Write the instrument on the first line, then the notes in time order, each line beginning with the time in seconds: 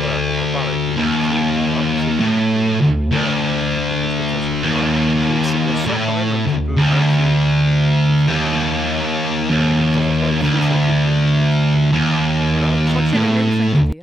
distorted electric guitar
Already playing: D2
0.96 D#2
2.20 A2
2.81 D2
3.12 D2
4.63 D#2
5.86 A2
6.46 D2
6.77 D2
8.27 D#2
9.50 D#2
10.42 D2
11.91 D#2
13.14 A2
13.74 D2